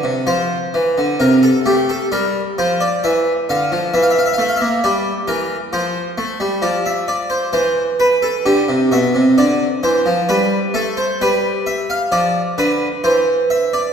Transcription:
0.04 C3
0.27 F3 C5
0.74 E3
0.98 D3
1.20 C3 A#4
1.43 A4
1.66 A3 G4
1.89 A4
2.12 G3 A#4
2.58 F3 C5
2.81 D5
3.04 E3 E5
3.49 D3 F5
3.72 F3
3.94 E3 E5
4.02 F5
4.10 E5
4.19 F5
4.26 E5
4.33 F5
4.38 A3 E5
4.48 F5
4.56 E5
4.61 A#3
4.84 G3 D5
5.28 E3 A#4
5.73 F3 C5
6.18 A3
6.40 G3
6.62 F3 D5
6.86 E5
7.08 D5
7.30 C5
7.53 E3 C5
8.00 B4
8.22 A4
8.46 D3 G4
8.69 C3
8.92 B2 E5
9.15 C3
9.38 D3 D5
9.83 E3 C5
10.06 F3
10.29 G3 B4
10.74 A3 A4
10.97 C5
11.21 G3 B4
11.66 E5
11.90 F5
12.12 F3 D5
12.58 D3 B4
13.04 E3 C5
13.50 E5
13.73 D5

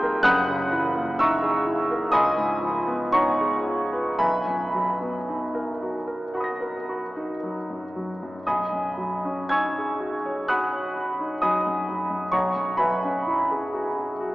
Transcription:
Already playing: F2 C3 G3 A#3 D#4 G4 G#4 G5 A#5 C6 D#6 G6 A#6
0.03 A#4
0.23 F#1 F#2 F#5 B5 D#6 F#6
0.48 C#3
0.72 E3
0.96 A#3
1.19 D#4 E5 A#5 C#6 E6
1.42 G#4
1.67 E4
1.91 A#4
2.12 C#2 D#5 G#5 B5 D#6
2.37 G#2
2.61 F3
2.87 B3
3.12 D#4 C#5 F#5 A#5 C#6
3.41 G#4
3.67 F4
3.92 B4
4.19 B1 B4 E5 G#5 B5
4.48 F#2
4.74 F#3
5.01 B3
5.29 D#4
5.55 A#4
5.82 F#4
6.08 A#4
6.34 F#4 F#5 B5
6.40 D#6 A#6
6.61 A#4
6.89 F#4
7.16 D#4
7.43 F#3
7.70 F#2
7.96 F#3
8.23 F#2
8.47 B1 D#5 G#5 B5 D#6
8.73 F#2
8.98 F#3
9.25 C#4
9.49 D#4 G#5 C#6 E6 G#6
9.78 G#4
10.00 F#4
10.26 C#5
10.48 F#4 F#5 B5 D#6 F#6
10.73 C#5
10.97 F#4
11.20 D#4
11.42 F#3 D#5 G#5 B5 D#6
11.67 F#2
11.89 F#3
12.10 F#2
12.32 B1 C#5 F#5 A#5 C#6
12.56 F#2
12.77 F#3 B4 E5 G#5 B5
13.04 C#4
13.27 E4
13.51 G#4
13.74 F#4
13.98 G#4
14.20 F#4

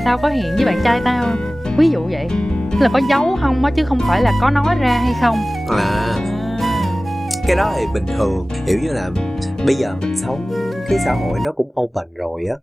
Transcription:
Already playing: B1 B2
0.00 F5
0.16 D#5
0.41 C#5
0.57 D#2 F#3 G#3 D#4
0.61 C5
0.78 D#2 B2
0.85 B4
1.00 D#2
1.22 F#3 G#3 D#4
1.65 B1 B2 F#3 G#3 D#4
2.28 D#2 F#3 G#3 D#4
2.49 D#2 B2
2.71 D#2 F#3 G#3 D#4
2.75 B5
2.99 B5
3.14 B3 D#4 F4
3.35 C#2 C#3
3.99 G#1 B3 D#4 F4 B5
4.20 G#1 G#2
4.27 B5
4.44 G#1
4.64 B3 D#4 F4
4.88 B5
5.06 D#2 D#3 A#3 C#4 F#4
5.11 A#5
5.31 G#5
5.55 F#5
5.71 A#1 A#3 C#4 F#4 A#5
5.93 A#1 A#2
6.14 A#1 A#3 C#4 F#4
6.58 E3 A#3 C#4 B5
6.78 F#2
6.84 A#5
7.05 G#5
7.28 F#5
7.43 C#2 E3 A#3 C#4
7.48 A#5
7.64 C#2 C#3
7.86 C#2
8.07 E3 A#3 C#4
8.49 B1 B2 D#3 A#3 C#4
9.15 F#2 D#3 A#3 C#4
9.37 F#2
9.58 F#2 D#3 A#3 C#4
10.01 F#3 C#4 D#4
10.22 A#1 A#2
10.49 A#4
10.72 C#5
10.88 A#1 F#3 C#4 D#4 F5
11.09 A#1 A#2
11.15 F#5
11.29 A#1
11.35 A#5

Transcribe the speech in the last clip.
tao có hẹn với bạn trai tao không? Ví dụ vậy. Là có giấu không á chứ không phải là có nói ra hay không. À, à. cái đó thì bình thường. Hiểu như là bây giờ mình sống cái xã hội nó cũng open rồi á.